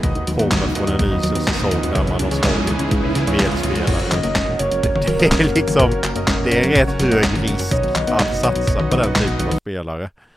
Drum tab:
CC |----------------|----------------|x---------------|----------------|
HH |xxxxx-xxx-xxxxxx|xxxxx-xxx-xxxxxx|xxxxx-xxx-xxxxxx|xxxxx-xxx-xxxxxx|
CP |----x-------x---|----x-------x---|--x-x-------x---|--x-x-------x---|
SD |----o-------o---|----o-----o-o---|----o-------o---|----o-----o-o---|
T1 |----------------|----------------|--o------oo----o|-------------o--|
BD |o---o---o---o---|o---o---o---o---|o---o---o---o---|o---o---o---o---|

CC |----------------|
HH |xxxxx-xxx-xxxxxx|
CP |--x-x-------x---|
SD |----o-------o---|
T1 |--o------oo----o|
BD |o---o---o---o---|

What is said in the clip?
kommer från en usel säsong där man har slagit medspelare. Det, det är liksom, det är en rätt hög risk att satsa på den typen av spelare.